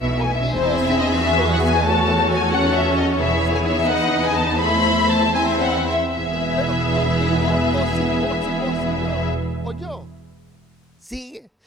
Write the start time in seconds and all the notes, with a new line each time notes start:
Already playing: B1 B2 E5
0.20 G#5
0.31 E5
0.53 E1 E2 C4 E4 G#4 C5 E5
0.88 E5
0.98 D#5
1.21 B3 F#4 E5
1.54 F#5
1.64 G#5
1.86 A3 A4 C#5 A5
2.31 G#5
2.53 C#4 A4 F#5
2.75 E5
2.97 D#5
3.18 E1 E2 B3 E4 G#4 E5
3.55 G#5
3.66 E5
3.87 D#4 B4 D#5 F#5
4.24 G#5
4.36 A5
4.59 A3 E4 C5 E5 B5
5.10 A5
5.34 C4 E4 C5 E5 G#5
5.61 F#5
5.89 E5
6.16 E1 E2 B3 E4 G#4 E5